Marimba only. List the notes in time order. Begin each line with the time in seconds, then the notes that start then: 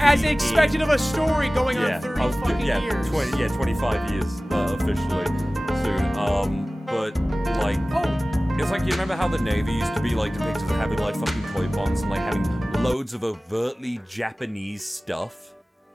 0.09 D#3 G3 A#3 D4
0.55 D#3 G3 A#3 D4
0.97 D#3 G3 A#3 D4
1.27 D#3 G3 A#3 D4
1.72 D#3 G3 A#3 D4
2.15 D#3 G3 A#3 D4
2.44 F3 G3 A#3 D4
2.90 F3 G3 A#3 D4
3.33 F3 G3 A#3 D4
3.62 F3 G3 A#3 D4
4.08 F3 G3 A#3 D4
4.50 D#3 G3 A#3 C4
4.80 D#3 G3 A#3 C4
5.25 D#3 G3 A#3 C4
5.68 D#3 G3 A#3 C4
5.98 D#3 G3 A#3 C4
6.43 D#3 G3 A#3 C4
7.15 D#3 F3 G#3 C4
7.61 D#3 F3 G#3 C4
8.03 D#3 F3 G#3 C4
8.33 D#3 F3 G#3 C4
8.78 D#3 F3 G#3 C4
9.21 D#3 F3 G#3 C4
9.50 D#3 G3 A#3 D4
9.96 D#3 G3 A#3 D4
10.39 D#3 G3 A#3 D4
10.68 D#3 G3 A#3 D4
11.14 D#3 G3 A#3 D4
11.56 D#3 G3 A#3 D4
11.86 F3 G3 A#3 D4
12.31 F3 G3 A#3 D4
12.74 F3 G3 A#3 D4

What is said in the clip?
As expected in- of a story going yeah, on 30 of- fucking yeah, years. 20, yeah, 25 years uh, officially. soon. Um, but like, Oh, it's like you remember how the Navy used to be like depicted as having like fucking koi ponds and like having loads of overtly Japanese stuff,